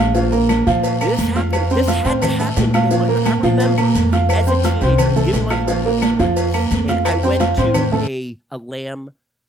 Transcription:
Already playing: A#1 F4 F5
0.00 F6
0.15 F3 F4 F5, cowbell, long guiro, maracas
0.32 A#3 A#4 A#5, maracas
0.49 cowbell, high conga, low agogo, short guiro, claves, maracas
0.67 A#2 F3 F4 F5, short guiro, maracas
0.83 cowbell, high conga, low agogo, long guiro, maracas
1.01 A#3 A#4 A#5, high conga, low agogo, claves, maracas
1.18 F2, cowbell, high conga, low agogo, short guiro, maracas
1.35 F4 F5 F6, high conga, low agogo, short guiro, maracas
1.53 cowbell, high conga, low agogo, long guiro, claves, maracas
1.70 C4 C5 C6, high conga, maracas
1.87 F4 F5 F6, cowbell, high conga, low agogo, short guiro, maracas
2.05 A2 C4 C5 C6, cowbell, high conga, low agogo, short guiro, maracas
2.22 cowbell, high conga, low conga, low agogo, long guiro, claves, maracas
2.39 A3 A4 A5, high conga, maracas
2.56 A#2, cowbell, high conga, low timbale, low agogo, short guiro, maracas
2.74 F4 F5 F6, cowbell, high conga, low agogo, short guiro, claves, maracas
2.91 F3 F4 F5, cowbell, high conga, long guiro, maracas
3.08 A#3 A#4 A#5
3.25 cowbell, high conga, low agogo, short guiro, claves, maracas
3.43 A#2 F3 F4 F5, high conga, short guiro, maracas
3.60 cowbell, low agogo, long guiro, maracas
3.78 A#3 A#4 A#5, high conga, low agogo, claves, maracas
3.95 F2, cowbell, high conga, low agogo, short guiro, maracas
4.12 F4 F5 F6, high conga, low agogo, short guiro, maracas
4.29 cowbell, high conga, low agogo, long guiro, claves, maracas
4.47 C4 C5 C6, high conga, maracas
4.64 F4 F5 F6, cowbell, high conga, low agogo, short guiro, maracas
4.81 C2 C4 C5 C6, cowbell, high conga, low agogo, short guiro, maracas
4.98 cowbell, high conga, low conga, low agogo, long guiro, claves, maracas
5.16 A3 A4 A5, high conga, low conga, maracas
5.33 A#1, cowbell, high conga, low timbale, low agogo, short guiro, maracas
5.50 F4 F5 F6, cowbell, low agogo, short guiro, claves, maracas
5.67 F3 F4 F5, cowbell, high conga, long guiro, maracas
5.85 A#3 A#4 A#5, high conga
6.02 cowbell, high conga, low agogo, short guiro, claves, maracas
6.19 F2 F3 F4 F5, short guiro, maracas
6.36 cowbell, high conga, low agogo, long guiro, maracas
6.54 A#3 A#4 A#5, high conga, low agogo, claves, maracas
6.71 F2, cowbell, high conga, low agogo, short guiro, maracas
6.88 F4 F5 F6, high conga, low agogo, short guiro, maracas
7.05 cowbell, high conga, low agogo, long guiro, claves, maracas
7.23 C4 C5 C6, high conga, maracas
7.40 F4 F5 F6, cowbell, high conga, low agogo, short guiro, maracas
7.57 A2 C4 C5 C6, cowbell, high conga, low agogo, short guiro, maracas
7.74 cowbell, high conga, low conga, low agogo, long guiro, claves, maracas
7.92 A3 A4 A5, high conga, low conga

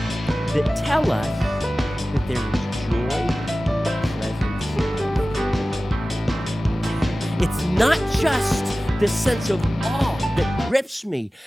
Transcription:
Already playing: A2
0.09 A1 E3 A3 E4, closed hi-hat
0.27 A1 E3 G3 A3 C4 B4, kick, snare
0.46 A1 E3 A3, closed hi-hat
0.50 D5
0.65 A1 E3 G3 A3 D#5, kick
0.69 E5
0.84 E3 A3 C4 E4, closed hi-hat
1.03 A1 E3 A3 C4, kick, snare
1.08 D5
1.21 A1 E3 G3 A3 E5, closed hi-hat
1.40 G1 G2 B3 D4 F#4 D5, kick
1.59 D2 B3 D4, closed hi-hat
1.64 B4
1.78 G1 F#3 B3 D4 F#4, kick, snare
1.97 G1 D3 B3 D4, closed hi-hat
2.16 G1 F#3 B3 D4, kick
2.35 G1 B3 D4 F#4, closed hi-hat
2.54 G2 B3 D4, kick, snare
2.72 G#1 F#3 B3 D4, closed hi-hat
2.90 A1 A2 E3 A3 C4, kick
3.08 A1 E3 A3 E4 F5, closed hi-hat
3.13 F#5
3.28 A1 E3 G3 A3 C4, kick, snare
3.47 A1 E3 A3 E5, closed hi-hat
3.66 A1 E3 G3 A3 D5, kick
3.85 E3 A3 C4 E4 C5, closed hi-hat
4.04 A1 E3 A3 C4, kick, snare
4.22 A1 E3 G3 A3, closed hi-hat
4.41 G1 G2 B3 D4 F#4, kick
4.60 D2 B3 D4, closed hi-hat
4.76 G1 B3 G#4, kick, snare
4.80 F#3 D4 F#4 A4
4.97 G1 D3 B3 D4 G4, closed hi-hat
5.16 G1 F#3 B3 D4 A4, kick
5.34 G1 B3 D4 F#4 G4, closed hi-hat
5.53 G2 B3 D4, kick, snare
5.72 G1 F#3 B3 D4, closed hi-hat
5.91 A1 A2 E3 A3 C4, kick
6.10 A1 E3 A3 E4, closed hi-hat
6.28 A1 E3 G3 A3 C4, kick, snare
6.46 A1 E3 A3, closed hi-hat
6.65 A1 E3 G3 A3, kick
6.83 E3 A3 C4 E4, closed hi-hat
7.02 A1 E3 A3 C4, kick, snare
7.21 A1 E3 G3 A3, closed hi-hat
7.40 G1 G2 F#3 B3 D4, kick
7.57 D2 F#3 B3 D4, closed hi-hat
7.76 G1 F#3 B3 D4 G#4, kick, snare
7.81 A4
7.95 G1 D3 F#3 B3, closed hi-hat
7.99 G4
8.14 G1 F#3 B3, kick
8.19 A4
8.32 G1 F#3 B3 D4, closed hi-hat
8.36 G4
8.51 G2 F#3 B3, kick, snare
8.69 G#1 F#3 B3, closed hi-hat
8.88 A1 A2 G3 C4 E4, kick
9.07 A1 G3 C4 E4, closed hi-hat
9.25 A1 G3 C4 E4, kick, snare
9.44 A1 E3 G3 C4, closed hi-hat
9.62 A1 G3 C4, kick
9.81 G3 C4 E4, closed hi-hat
10.00 A1 G3 C4, kick, snare
10.18 A1 G3 C4, closed hi-hat
10.23 A5
10.36 G1 G3 B3 D4, kick, snare
10.41 G5
10.56 D2 G3 B3 B4 F5, snare

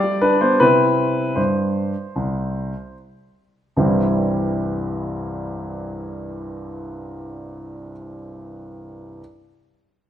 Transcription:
Already playing: D5
0.04 G3
0.21 D4 B4
0.41 B3 C5
0.60 C3 C4 E4 B4
1.36 G2 C5
2.16 C2
3.77 C2 G2 E3 G3 C4 E4

